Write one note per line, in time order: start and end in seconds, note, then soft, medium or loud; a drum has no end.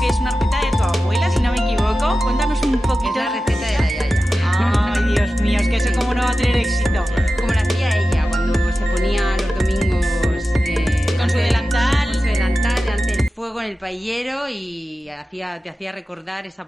0.09 0.32 F1 loud
0.09 3.44 A3 medium
0.09 3.44 C4 medium
0.09 3.44 F4 medium
0.09 3.44 C5 medium
0.09 0.39 A5 loud
0.09 kick loud
0.09 closed hi-hat medium
0.31 0.41 A1 medium
0.31 closed hi-hat medium
0.41 0.72 F1 loud
0.41 0.50 A#5 medium
0.41 kick loud
0.52 0.68 C6 medium
0.52 closed hi-hat medium
0.62 cross-stick loud
0.62 closed hi-hat medium
0.73 1.34 F2 loud
0.73 1.13 A5 medium
0.73 kick loud
0.73 closed hi-hat medium
0.78 closed hi-hat medium
0.83 closed hi-hat medium
0.89 closed hi-hat medium
0.94 snare loud
0.94 closed hi-hat medium
1.15 1.55 A#5 medium
1.15 closed hi-hat medium
1.36 1.77 F1 loud
1.36 kick medium
1.36 closed hi-hat medium
1.57 1.74 F5 medium
1.57 closed hi-hat medium
1.78 2.80 F1 loud
1.78 2.08 A5 loud
1.78 kick loud
1.78 closed hi-hat medium
2.00 closed hi-hat medium
2.10 2.18 A#5 medium
2.21 2.37 C6 medium
2.21 closed hi-hat medium
2.42 2.81 A5 medium
2.42 closed hi-hat medium
2.63 snare loud
2.63 closed hi-hat medium
2.73 cross-stick loud
2.84 3.04 F1 loud
2.84 3.00 A#5 medium
2.84 kick loud
2.84 closed hi-hat medium
2.89 closed hi-hat medium
2.95 closed hi-hat medium
3.00 closed hi-hat soft
3.06 3.22 C6 medium
3.27 3.43 A5 medium
3.47 3.78 A#1 loud
3.47 3.61 C#2 loud
3.47 3.61 C3 loud
3.47 3.61 F3 loud
3.47 6.82 A#3 medium
3.47 6.82 C#4 medium
3.47 13.28 F4 medium
3.47 13.28 C5 medium
3.47 3.77 A#6 loud
3.47 kick loud
3.47 closed hi-hat medium
3.47 crash loud
3.69 closed hi-hat medium
3.79 4.10 A#1 loud
3.79 3.88 C7 medium
3.79 kick loud
3.90 4.06 C#7 medium
3.90 closed hi-hat medium
4.00 cross-stick loud
4.00 closed hi-hat medium
4.11 4.72 F2 loud
4.11 4.51 A6 medium
4.11 kick loud
4.11 closed hi-hat medium
4.16 closed hi-hat medium
4.21 closed hi-hat medium
4.27 closed hi-hat medium
4.32 snare loud
4.32 closed hi-hat medium
4.53 4.93 A#6 medium
4.53 closed hi-hat medium
4.74 5.15 A#1 loud
4.74 kick loud
4.74 closed hi-hat medium
4.95 5.12 F#6 medium
4.95 closed hi-hat medium
5.16 6.39 A#1 loud
5.16 5.46 A#6 loud
5.16 kick loud
5.16 closed hi-hat medium
5.38 closed hi-hat medium
5.48 5.56 C7 medium
5.59 5.76 C#7 medium
5.59 closed hi-hat medium
5.80 6.19 A6 medium
5.80 closed hi-hat medium
5.87 closed hi-hat medium
5.94 closed hi-hat medium
6.01 snare loud
6.01 closed hi-hat medium
6.11 cross-stick loud
6.22 6.39 A#6 medium
6.22 closed hi-hat soft
6.27 closed hi-hat medium
6.33 closed hi-hat medium
6.38 closed hi-hat medium
6.43 6.53 A#1 loud
6.43 6.59 C7 medium
6.43 kick loud
6.43 closed hi-hat medium
6.54 6.84 A#1 loud
6.54 kick medium
6.64 6.81 A#6 medium
6.64 open hi-hat medium
6.85 6.99 C2 loud
6.85 6.99 A2 loud
6.85 6.99 F3 loud
6.85 10.20 A3 medium
6.85 10.20 C4 medium
6.85 7.15 A6 loud
6.85 kick loud
6.85 closed hi-hat medium
7.07 7.17 A1 loud
7.07 closed hi-hat medium
7.17 7.48 F1 loud
7.17 7.26 A#6 medium
7.17 kick loud
7.28 7.44 C7 medium
7.28 closed hi-hat medium
7.38 cross-stick loud
7.38 closed hi-hat medium
7.49 8.10 F2 loud
7.49 7.89 A6 medium
7.49 kick loud
7.49 closed hi-hat medium
7.54 closed hi-hat medium
7.59 closed hi-hat medium
7.65 closed hi-hat medium
7.70 snare loud
7.70 closed hi-hat medium
7.91 8.31 A#6 medium
7.91 closed hi-hat medium
8.12 8.53 F1 loud
8.12 kick medium
8.12 closed hi-hat medium
8.33 8.50 F6 medium
8.33 closed hi-hat medium
8.54 9.56 F1 loud
8.54 8.84 A6 loud
8.54 kick loud
8.54 closed hi-hat medium
8.76 closed hi-hat medium
8.86 8.94 A#6 medium
8.97 9.13 C7 medium
8.97 closed hi-hat medium
9.18 9.57 A6 medium
9.18 closed hi-hat medium
9.39 snare loud
9.39 closed hi-hat medium
9.50 cross-stick loud
9.60 9.80 F1 loud
9.60 9.77 A#6 medium
9.60 kick loud
9.60 closed hi-hat medium
9.65 closed hi-hat medium
9.71 closed hi-hat medium
9.76 closed hi-hat soft
9.81 9.91 F2 loud
9.81 9.98 C7 medium
9.81 kick loud
9.81 closed hi-hat medium
9.92 10.22 F1 loud
9.92 kick medium
10.02 10.19 A6 medium
10.02 open hi-hat medium
10.23 10.54 A#1 loud
10.23 10.37 C#2 loud
10.23 10.37 C3 medium
10.23 10.37 F3 loud
10.23 13.28 A#3 medium
10.23 13.28 C#4 medium
10.23 10.53 A#6 loud
10.23 kick loud
10.23 closed hi-hat medium
10.45 closed hi-hat medium
10.55 10.86 A#1 loud
10.55 10.64 C7 medium
10.55 kick loud
10.66 10.82 C#7 medium
10.66 closed hi-hat medium
10.76 cross-stick loud
10.76 closed hi-hat medium
10.87 11.48 F2 loud
10.87 11.27 A6 medium
10.87 kick loud
10.87 closed hi-hat medium
10.92 closed hi-hat medium
10.97 closed hi-hat medium
11.03 closed hi-hat medium
11.08 snare loud
11.08 closed hi-hat medium
11.29 11.69 A#6 medium
11.29 closed hi-hat medium
11.50 11.91 A#1 loud
11.50 kick loud
11.50 closed hi-hat medium
11.71 11.88 F#6 medium
11.71 closed hi-hat medium
11.92 13.15 A#1 loud
11.92 12.22 A#6 loud
11.92 kick loud
11.92 closed hi-hat medium
12.14 closed hi-hat medium
12.24 12.32 C7 medium
12.35 12.52 C#7 medium
12.35 closed hi-hat medium
12.56 12.95 A6 medium
12.56 closed hi-hat medium
12.63 closed hi-hat medium
12.70 closed hi-hat medium
12.77 snare loud
12.77 closed hi-hat medium
12.88 cross-stick loud
12.98 13.15 A#6 medium
12.98 closed hi-hat soft
13.03 closed hi-hat medium
13.09 closed hi-hat medium
13.14 closed hi-hat medium
13.19 13.28 A#1 loud
13.19 13.28 C7 medium
13.19 kick loud
13.19 closed hi-hat medium